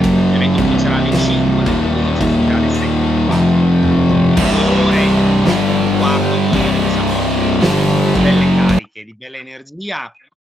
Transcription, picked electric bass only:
Already playing: F#1
0.58 C1
1.67 D#1
2.21 D#1
3.29 F1
4.37 C1
5.45 G1
6.53 C1
7.62 G1
8.15 F#1

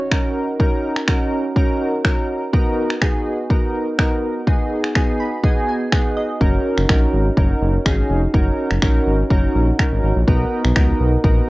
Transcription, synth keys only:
0.11 C#4 D#4 F#4 A#4
0.60 C#4 D#4 F#4 A#4
1.08 C#4 D#4 F#4 A#4
1.57 C#4 D#4 F#4 A#4
2.05 C#4 D#4 F#4 A#4
2.53 B3 D#4 F#4 A#4
3.01 B3 D#4 F#4 G#4
3.50 B3 D#4 F#4 A#4
3.98 B3 D#4 F#4 A#4
4.47 B3 D#4 F#4 G#4
4.95 B3 D#4 F#4 G#4
5.20 B5
5.44 B3 D#4 F#4 G#4 G#5
5.68 G#5
5.92 B3 D#4 F#4 G#4 F#5
6.17 D#5
6.41 C#4 D#4 F#4 A#4
6.89 C#4 D#4 F#4 A#4
7.37 C#4 D#4 F#4 A#4
7.86 C#4 D#4 F#4 G#4
8.34 C#4 D#4 F#4 A#4
8.82 C#4 D#4 F#4 A#4
9.31 C#4 D#4 F#4 A#4
9.79 C#4 D#4 F#4 A#4
10.27 B3 D#4 F#4 A#4
10.76 B3 D#4 F#4 A#4
11.24 B3 D#4 F#4 A#4

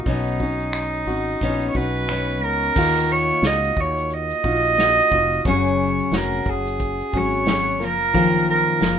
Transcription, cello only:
0.07 D#4
1.70 C#5
1.76 B4
2.44 A#4
3.12 C#5
3.46 D#5
3.80 C#5
4.14 D#5
5.48 C#5
6.16 A#4
6.50 G#4
7.17 C#5
7.83 A#4
8.50 A#4

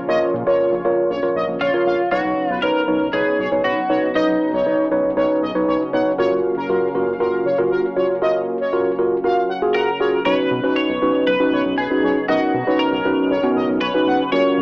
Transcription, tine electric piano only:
0.09 F4 A#4 C#5
0.47 F4 A#4 C#5
0.85 F4 A#4 C#5
1.23 F4 A#4 C#5
1.74 F4 A#4 C#5
2.12 D#4 B4 C#5
2.63 D#4 B4 C#5
2.88 D#4 B4 C#5
3.14 D#4 B4 C#5
3.52 D#4 B4 C#5
3.90 D#4 B4 C#5
4.15 D#4 B4 C#5
4.66 D#4 B4 C#5
4.92 D#4 B4 C#5
5.17 D#4 B4 C#5
5.55 D#4 B4 C#5
5.93 D#4 B4 C#5
6.18 F4 F#4 A#4
6.69 F4 F#4 A#4
6.95 F4 F#4 A#4
7.20 F4 F#4 A#4
7.58 F4 F#4 A#4
7.96 F4 F#4 C#5
8.22 F4 F#4 A#4
8.73 F4 F#4 A#4
8.99 F4 F#4 A#4
9.24 F4 F#4 A#4
9.62 F4 F#4 G#4
10.00 F4 F#4 G#4
10.26 C#4 D#4 F#4 B4
10.64 C#4 D#4 F#4 B4
11.02 C#4 D#4 F#4 B4
11.40 C#4 D#4 F#4 B4
11.91 C#4 D#4 F#4 B4
12.29 C#4 D#4 F#4 A#4
12.67 C#4 D#4 F#4 B4
13.05 C#4 D#4 F#4 B4
13.43 B3 C#4 D#4 F#4
13.94 C#4 D#4 F#4 B4
14.32 C#4 F4 F#4 A#4

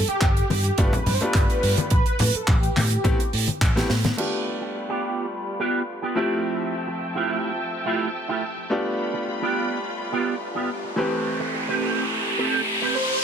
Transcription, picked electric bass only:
0.08 muted picked electric bass stroke
0.22 G1
0.50 G2
0.78 G1
1.07 G2
1.22 muted picked electric bass stroke
1.35 G1
1.63 G2
1.91 A1
2.20 A2
2.35 muted picked electric bass stroke
2.48 A1
2.77 A2
3.05 A1
3.33 A2
3.48 muted picked electric bass stroke
3.61 A1
3.90 A2

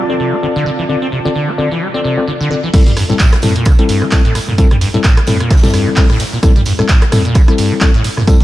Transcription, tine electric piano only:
0.09 C4 F4 A4 D5
0.43 C4 F4 A4 D5
0.89 C4 F4 A4 D5
1.25 C4 F4 A4 D5
1.58 C4 F4 A4 D5
1.94 C4 F4 A4 D5
2.17 C4 F4 A4 D5
2.50 C4 F4 A4 D5
2.73 G3 C4 E4 A4
3.10 G3 C4 E4 A4
3.43 G3 C4 E4 A4
3.79 G3 C4 E4 A4
4.12 G3 C4 E4 A4
4.58 G3 C4 E4 A4
4.94 G3 C4 E4 A4
5.27 G3 C4 E4 A4
5.63 G3 C4 E4 A4
5.97 G3 C4 E4 A4
6.43 G3 C4 E4 A4
6.79 G3 C4 E4 A4
7.12 G3 C4 E4 A4
7.48 G3 C4 E4 A4
7.81 G3 C4 E4 A4
8.27 G3 C4 E4 A4

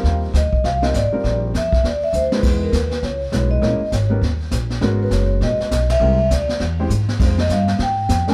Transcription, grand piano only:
Already playing: G3 C4 D#4 F4 A#4
0.82 G3 C4 D#4 F4 A#4
1.13 G3 C4 D#4 F4 A#4
2.32 G#3 B3 D#4 E4 B4
3.32 G#3 B3 D#4 E4 B4
3.61 G#3 A#3 C#4 E4 A#4
4.10 G3 B3 C#4 D#4 A#4
4.81 G#3 B3 C#4 F#4 A#4
6.01 G#3 C4 E4 G4 A#4
6.79 G#3 C4 E4 G4 C5
7.20 G#3 C4 D#4 F4 C5
8.28 G#3 A#3 D4 F4 A#4

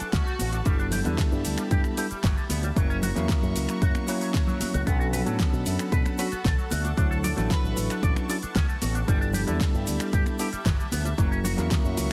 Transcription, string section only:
Already playing: A4 F#5 A5 C#6
0.65 G4 E5 B5
2.77 F#4 A#5 C#6
4.87 A4 F#5 A5 B5
6.71 C#6
9.07 G4 E5 B5
11.18 F#4 A#5 C#6

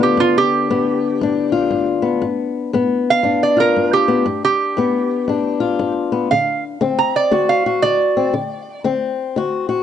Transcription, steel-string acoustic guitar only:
Already playing: G2 D3 D4 F4
0.00 B3
0.17 G2
0.70 G2 B3
1.21 G2 D4
1.52 F4
1.71 G2
2.02 B3
2.22 G2
2.73 G2 B3
3.23 G2 D4
3.57 F4
3.76 G2
4.08 B3
4.26 G2
4.77 G2 B3
5.28 G2 D4
5.60 F4
5.79 G2
6.12 B3
6.32 D3
6.81 D3 C4
7.31 D3 F#4
7.66 F#4
7.83 D3
8.17 C4
8.34 D3
8.84 D3 C4
9.36 D3 F#4
9.69 F#4

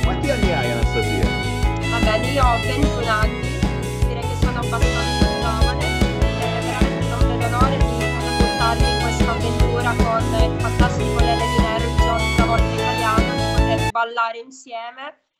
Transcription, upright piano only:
4.81 E4 B4 C#5
5.20 E4 B4 D#5
5.61 E4 B4 C#5
6.01 E4 B4 C#5
6.21 E4 A4 C#5
6.80 E4 A4 C#5
7.21 E4 A4 C#5
7.60 E4 A4 C#5
7.80 E4 B4 C#5
8.39 E4 B4 D#5
8.80 E4 B4 C#5
9.20 E4 B4 E5
9.60 F#4 G#4 B4
9.99 F#4 G#4 B4
10.39 F#4 G#4 B4
10.79 F#4 G#4 C#5
11.18 E4 B4 C#5
11.58 E4 B4 C#5
11.98 E4 B4 E5
12.38 E4 B4 C#5
12.57 E4 A4 C#5
13.18 E4 A4 C#5
13.58 E4 A4 C#5

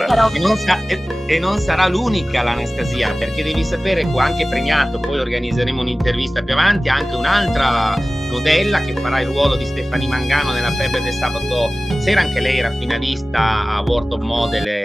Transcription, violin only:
Already playing: F5
0.11 D#5
1.09 C#5
2.08 C#5
4.05 F5
6.99 F5
7.97 D#5
8.96 C#5
9.94 G#5
11.91 F#5
14.37 F5

